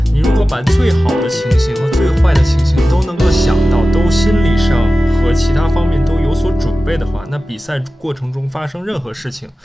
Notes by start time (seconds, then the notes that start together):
Already playing: A1
0.05 A2 E3, closed hi-hat
0.24 G1 A3 C4 E4 G4 A4 B4, closed hi-hat
0.49 A2 E3, closed hi-hat
0.67 E2 G4, kick, cross-stick, closed hi-hat
0.91 A2 E3, closed hi-hat
1.08 A3 C4 E4 G4 A4 B4, closed hi-hat
1.32 A2 E3 G4 B4, closed hi-hat
1.51 A4, kick, closed hi-hat
1.75 A2 E3, closed hi-hat
1.92 C2 A3 C4 E4 G4 A4 B4, closed hi-hat
1.97 E4
2.17 A2 E3, kick, closed hi-hat
2.35 D2, kick, cross-stick, closed hi-hat
2.59 A2 E3, closed hi-hat
2.76 B1 A3 C4 E4 G4 A4 B4, open hi-hat
3.01 C4 G4, closed hi-hat
3.18 E1 G3 D4 E4 F#4 G4 B4, kick, crash
3.23 F#4